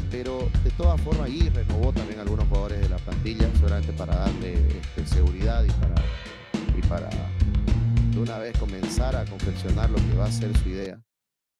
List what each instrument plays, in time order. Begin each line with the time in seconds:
0.00 upright bass F#1
0.11 snare, ride
0.25 muted upright bass stroke, ride
0.40 upright bass G#1, ride
0.55 upright bass F#1, kick, hi-hat pedal
0.70 ride
0.82 upright bass D#2, ride
0.98 upright bass D#2, ride
1.12 kick, snare, hi-hat pedal
1.27 snare, ride
1.40 upright bass F1, kick, ride
1.55 ride
1.69 upright bass F2, hi-hat pedal
1.83 kick, ride
1.96 snare, ride
2.12 ride
2.26 upright bass F1, hi-hat pedal
2.40 upright bass F1, kick, ride
2.54 ride
2.69 upright bass F1, ride
2.83 kick, hi-hat pedal
2.98 ride
3.12 upright bass F1, ride
3.26 muted upright bass stroke, ride
3.40 upright bass D#2, kick, snare, hi-hat pedal
3.55 upright bass D#2, snare, ride
3.68 ride
3.83 ride
3.97 hi-hat pedal
4.12 kick, ride
4.26 upright bass A#1, snare, ride
4.41 ride
4.55 upright bass C#2, hi-hat pedal
4.70 snare, ride
4.83 muted upright bass stroke, ride
4.98 upright bass D#2, ride
5.12 upright bass C#2, kick, hi-hat pedal
5.27 ride
5.40 upright bass A#1, snare
5.55 upright bass A#1
5.69 hi-hat pedal, mid tom
5.83 kick
5.96 kick, crash
6.26 snare, hi-hat pedal, ride
6.54 snare, hi-hat pedal, ride
6.69 kick
6.83 upright bass G#2, snare, hi-hat pedal, ride
6.97 ride
7.11 upright bass F#2, hi-hat pedal, ride
7.40 upright bass G#2, hi-hat pedal, ride
7.55 kick
7.68 upright bass A#2, snare, hi-hat pedal, ride
7.97 kick, hi-hat pedal, ride
8.12 ride
8.26 hi-hat pedal, ride
8.54 kick, hi-hat pedal, ride
8.69 ride
8.83 snare, hi-hat pedal, ride
8.97 kick, snare
9.11 upright bass G#2, hi-hat pedal, ride
9.27 ride
9.40 upright bass F#2, hi-hat pedal, ride
9.55 snare
9.68 upright bass G#2, hi-hat pedal, ride
9.83 kick, ride
9.97 upright bass A#2, snare, hi-hat pedal, ride
10.12 kick
10.26 hi-hat pedal, ride
10.41 ride
10.55 kick, hi-hat pedal, ride